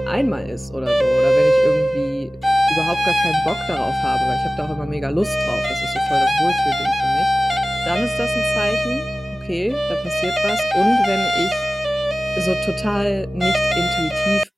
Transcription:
Already playing: double bass C2, violin C5
0.87 violin D5
1.01 violin C5
2.17 double bass C2
2.43 violin G5
2.69 violin G#5
2.95 violin G#5
3.34 violin G5
3.48 violin F5
3.77 violin G5
5.24 violin D#5
5.64 violin F5
5.96 violin G5
6.09 violin G5
6.27 violin G#5
6.38 violin G5
6.45 double bass C2, violin G#5
6.58 violin G5
6.73 violin F5
6.85 violin G5
6.93 violin G#5
7.00 violin G5
7.50 violin F5
7.57 violin G5
7.63 violin F5
7.95 violin D#5
9.71 violin D5
10.07 violin D#5
10.24 violin F5
10.37 violin D#5
10.49 violin F5
10.59 violin D#5
10.71 double bass C2, violin G5
11.04 violin F5
11.52 violin D#5
11.85 violin D5
12.11 violin D#5
13.41 violin F5
13.55 violin D#5
13.71 violin F5
14.13 violin D#5

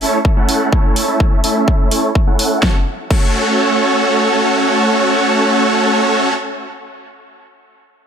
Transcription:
0.01 supersaw synth A3 C#4 E4 A4 C#5, open hi-hat
0.25 kick
0.37 supersaw synth A3 C#4 E4 A4 F#5
0.49 open hi-hat
0.73 supersaw synth A3 C#4 E4 A4 C#5, kick
0.96 open hi-hat
1.08 supersaw synth A3 C#4 E4 A4 E5
1.20 kick
1.44 supersaw synth A3 C#4 E4 A4 E5, open hi-hat
1.68 kick
1.91 supersaw synth A3 C#4 E4 A4 C#5, open hi-hat
2.15 kick
2.27 supersaw synth A3 C#4 E4 A4 F#5
2.39 open hi-hat
2.63 supersaw synth A3 C#4 F#4 A4 C#5, kick, snare
3.11 supersaw synth A3 C#4 F#4 A4 C#5, kick, crash

